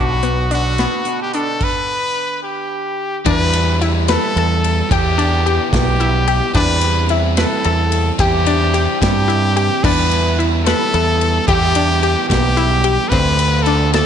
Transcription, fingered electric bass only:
0.00 0.85 B1 medium
3.26 4.16 E2 loud
4.36 4.81 E2 loud
4.91 5.58 E2 loud
5.73 6.40 B1 loud
6.54 7.44 E2 loud
7.65 8.10 E2 loud
8.19 8.86 E2 loud
9.02 9.68 G2 loud
9.84 10.72 E2 loud
10.94 11.38 E2 loud
11.48 12.14 E2 loud
12.30 12.97 B1 loud
13.12 14.01 D2 loud

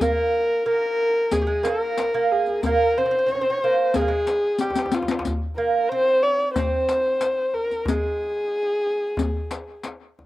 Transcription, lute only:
0.02 0.63 A#3 medium
0.66 1.34 A#3 medium
1.33 1.40 G#3 medium
1.42 1.46 G3 medium
1.47 1.66 G#3 medium
1.63 2.13 A#3 medium
2.14 2.60 A#3 medium
2.66 2.97 A#3 medium
2.98 3.04 C4 medium
3.06 3.10 C4 medium
3.11 3.17 C4 medium
3.19 3.25 C4 medium
3.26 3.34 C4 medium
3.35 3.40 C4 medium
3.41 3.49 C4 medium
3.50 3.57 C4 medium
3.64 3.97 A#3 medium
3.95 4.02 G#3 medium
4.01 4.08 A#3 medium
4.08 4.60 G#3 medium
4.61 5.22 G3 medium
5.58 5.91 A#3 medium
5.92 6.57 C4 medium
6.58 7.92 C4 medium
7.88 9.80 G#3 medium

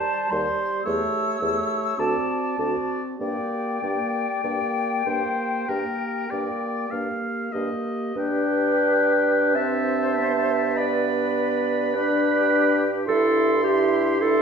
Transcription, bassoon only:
0.31 0.47 D#2 soft
0.86 1.02 E2 soft
1.41 1.57 E2 soft
1.98 2.14 D2 soft
2.58 2.74 D2 soft
3.21 3.37 G2 soft
3.83 3.99 G2 soft
4.44 4.60 G2 soft
5.07 5.23 G2 soft
5.69 5.85 G2 soft
6.32 6.48 G2 soft
6.92 7.08 G2 soft
7.55 7.71 G2 soft
8.16 13.04 G2 soft
13.08 14.41 G2 medium

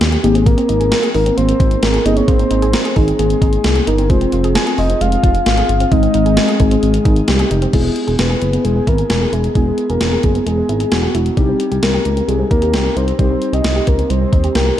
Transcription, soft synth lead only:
0.24 0.36 G4 medium
0.35 0.46 G#4 medium
0.46 1.10 A#4 loud
1.15 1.36 A#4 medium
1.37 1.84 C5 loud
1.83 2.07 A#4 loud
2.05 2.18 D#5 loud
2.17 2.27 C#5 loud
2.28 2.97 C5 loud
2.96 3.18 G#4 medium
3.19 3.88 G#4 loud
3.87 3.98 A#4 medium
3.99 4.11 A#4 medium
4.10 4.55 C5 loud
4.78 5.03 D#5 loud
5.01 5.46 F5 loud
5.46 5.93 F5 loud
5.92 6.62 D#5 loud
6.60 7.28 G#4 medium
7.29 7.76 G4 medium
7.74 8.21 G#4 medium
8.20 8.64 B4 medium
8.65 8.89 G#4 medium
8.88 9.10 A#4 medium
9.11 9.35 A#4 medium
9.33 9.55 G#4 medium
9.56 9.87 G#4 medium
9.90 10.26 A#4 loud
10.24 10.46 G#4 medium
10.47 10.94 G#4 loud
10.92 11.37 F#4 medium
11.38 11.84 G4 loud
11.83 12.30 A#4 loud
12.29 12.50 G#4 medium
12.51 12.72 A#4 loud
12.74 12.98 A#4 loud
12.97 13.19 C5 medium
13.19 13.55 C5 loud
13.53 13.89 D#5 loud
13.87 14.11 A#4 medium
14.10 14.55 C5 loud
14.55 14.79 A#4 loud

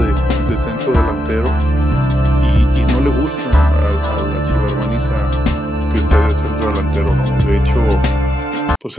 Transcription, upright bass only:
0.00 0.60 C2 medium
0.95 1.89 D2 loud
1.92 3.18 C2 medium
3.53 4.47 D2 loud
4.49 5.46 C2 medium
5.46 6.08 D2 medium
6.11 7.05 D2 loud
7.07 8.34 C2 medium
8.69 8.76 D2 loud

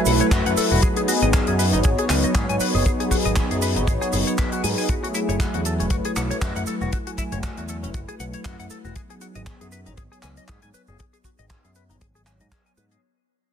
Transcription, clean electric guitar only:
0.07 0.11 F#5 medium
0.21 0.26 C#5 medium
0.32 0.42 F#4 medium
0.46 0.52 F#5 medium
0.57 0.64 A4 medium
0.71 0.80 F#4 medium
0.83 0.87 G#4 medium
0.97 1.00 G#4 medium
1.08 1.12 F#4 medium
1.22 1.28 D#5 medium
1.34 1.40 G#4 medium
1.48 1.53 G#4 medium
1.59 1.66 B4 medium
1.73 1.79 D#4 medium
1.84 1.89 G#4 medium
1.99 2.04 G#4 medium
2.10 2.14 G#5 medium
2.24 2.29 D#5 medium
2.35 2.46 G#4 medium
2.49 2.55 G#5 medium
2.61 2.68 B4 medium
2.75 2.83 G#4 medium
2.86 2.90 G#4 medium
3.00 3.03 G#4 medium
3.11 3.15 F#4 medium
3.25 3.31 D#5 medium
3.37 3.44 G#4 medium
3.51 3.56 G#4 medium
3.62 3.69 B4 medium
3.76 3.82 D#4 medium
3.87 3.92 G#4 medium
4.01 4.07 G#4 loud
4.13 4.17 G#4 medium
4.27 4.33 C#5 medium
4.38 4.49 B4 medium
4.53 4.61 F#4 medium
4.64 4.68 G#5 medium
4.78 4.84 G#5 medium
4.89 4.94 F#4 medium
5.03 5.07 F#4 medium
5.14 5.19 E4 medium
5.29 5.34 C#5 medium
5.40 5.47 F#4 medium
5.54 5.60 F#4 medium
5.66 5.73 A4 medium
5.80 5.85 C#4 medium
5.91 5.95 F#4 medium
6.05 6.11 G#4 loud
6.16 6.21 F#5 medium
6.31 6.36 C#5 medium
6.42 6.52 F#4 medium
6.56 6.62 F#5 medium
6.67 6.74 A4 medium
6.82 6.90 F#4 medium
6.93 6.97 F#4 medium
7.07 7.10 F#4 medium
7.18 7.22 E4 medium
7.32 7.38 C#5 medium
7.44 7.51 F#4 medium
7.58 7.63 F#4 medium
7.69 7.76 A4 medium
7.83 7.89 C#4 medium
7.95 7.99 F#4 medium
8.09 8.14 G#4 medium
8.20 8.24 F#5 medium
8.34 8.40 C#5 medium
8.45 8.56 F#4 medium
8.60 8.65 F#5 medium
8.71 8.78 A4 medium
8.85 8.93 F#4 medium
8.96 9.00 G#4 medium
9.10 9.14 G#4 medium
9.21 9.26 F#4 medium
9.35 9.41 D#5 medium
9.47 9.54 G#4 medium
9.61 9.67 G#4 medium
9.72 9.79 B4 medium
9.86 9.92 D#4 medium
9.97 10.02 G#4 medium
10.12 10.17 G#4 medium
10.23 10.27 G#5 medium
10.37 10.43 D#5 medium
10.48 10.59 G#4 medium
10.63 10.68 G#5 medium
10.74 10.81 B4 medium
10.88 10.97 G#4 medium
10.99 11.04 G#4 medium
11.13 11.17 G#4 medium
11.25 11.29 F#4 medium
11.39 11.45 D#5 medium
11.50 11.57 G#4 medium
11.64 11.70 G#4 medium
11.76 11.83 B4 medium
11.90 11.95 D#4 medium
12.01 12.05 G#4 medium
12.15 12.21 G#4 medium
12.26 12.31 G#5 medium
12.41 12.46 D#5 medium
12.52 12.63 G#4 medium
12.66 12.72 G#5 medium
12.77 12.84 B4 medium
12.91 13.00 G#4 medium

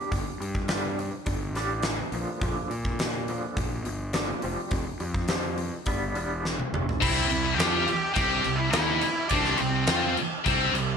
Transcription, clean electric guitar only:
0.11 0.37 G3 medium
0.11 0.37 D4 medium
0.41 0.66 G3 medium
0.41 0.66 D4 medium
0.68 0.96 G3 medium
0.68 0.96 D4 medium
0.68 0.96 G4 medium
0.98 1.24 G3 medium
0.98 1.24 D4 medium
1.26 1.52 G3 medium
1.26 1.52 D4 medium
1.56 1.83 G3 medium
1.56 1.83 D4 medium
1.56 1.83 G4 medium
1.85 2.10 G3 medium
1.85 2.11 D4 medium
2.13 2.40 A#2 medium
2.13 2.41 D3 medium
2.13 2.41 F3 medium
2.42 2.69 A#2 medium
2.42 2.70 D3 medium
2.42 2.69 F3 medium
2.70 2.96 A#2 medium
2.70 2.97 F3 medium
3.01 3.26 A#2 medium
3.01 3.26 F3 medium
3.29 3.55 A#2 medium
3.29 3.56 D3 medium
3.29 3.56 F3 medium
3.56 3.83 A#2 medium
3.56 3.83 F3 medium
3.86 4.12 A#2 medium
3.86 4.12 F3 medium
4.13 4.41 A#2 medium
4.13 4.42 D3 medium
4.13 4.41 F3 medium
4.43 4.70 F3 medium
4.43 4.70 G3 medium
4.43 4.71 C4 medium
4.71 4.98 F3 medium
4.71 4.98 G3 medium
5.00 5.26 F3 medium
5.00 5.27 G3 medium
5.29 5.56 F3 medium
5.29 5.56 G3 medium
5.29 5.57 C4 medium
5.57 5.84 F3 medium
5.57 5.84 G3 medium
5.86 6.14 G3 medium
5.86 6.14 B3 medium
5.86 6.14 D4 medium
6.15 6.43 G3 medium
6.15 6.43 B3 medium
6.15 6.43 D4 medium
6.45 6.71 G3 medium
6.45 6.71 D4 medium
6.74 6.99 G3 medium
6.74 7.00 D4 medium

